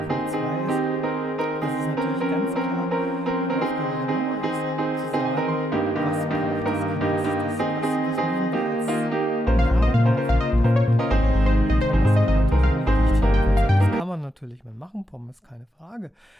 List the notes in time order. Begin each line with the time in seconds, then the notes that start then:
Already playing: D#3
0.09 C4 D#4 G#4 C5
0.33 C4 D#4 G#4
0.68 C4 D#4 G4
1.03 C4 D#4 A#4
1.38 C4 D#4 A#4
1.62 C4 D#4 G#4
1.97 F3 C4 C#4 A#4 C5
2.20 C4 C#4 A#4
2.55 C4 C#4 A#4
2.91 C4 C#4 A#4
3.26 C4 C#4 A#4
3.49 C4 C#4 A#4
3.61 D#3 C4 D#4 G#4
4.08 C4 D#4 G#4
4.43 C4 D#4 G#4
4.78 C4 D#4 G#4
5.13 C4 D#4 G#4
5.25 G#5
5.37 C4 D#4 A#4
5.48 C6
5.72 G2 A#3 D#4 G4 D#5
5.95 G2 A#3 D#4 G4
6.30 G2 A#3 D#4 G4
6.65 G2 A#3 D#4 A#4
7.01 G2 A#3 D#4 G4
7.24 G2 A#3 D#4 G4
7.59 C4 D#4 G#4
7.82 C4 D#4 G#4
8.17 C4 D#4 G#4
8.53 D#3 A#3 D#4 G4
8.88 A#3 D#4 F4
9.11 A#3 D#4 G4
9.47 A#1 C#3 A#3 C#4 F4 A#4 C5
9.59 F5
9.70 A#1
9.82 D#5
9.94 A#2 F5
10.05 C#4 F4 A#4 C5
10.17 C#4 F4 A#4 C5
10.29 A#1 F5
10.41 D#5
10.52 A#1
10.64 A#2 C#4 F4 A#4 C5
10.76 C#5
10.88 A#2
10.99 C#4 F4 A#4 D#5
11.10 G#1 C3 D#3 G#3 C4 D#4 G#4 C5
11.23 A1
11.34 G#1
11.46 C5
11.70 A#1 D#5
11.81 C5
11.93 G#1 C4 D#4 G#4 C5
12.04 G#2 C4 D#4 G#4 C5
12.16 D#5
12.28 G#1 D#5
12.51 C2 C4 D#4 G#4 A#4
12.63 F5
12.86 G#1 C4 D#4 G#4 C5
12.98 A1
13.10 G#1
13.22 G1 D#3 G3 A#3 D#4 G4 A#4
13.34 G5
13.46 G1
13.57 F5
13.69 G2 G5
13.80 A#3 D#4 G4 A#4
13.92 A#3 D#4 G4 A#4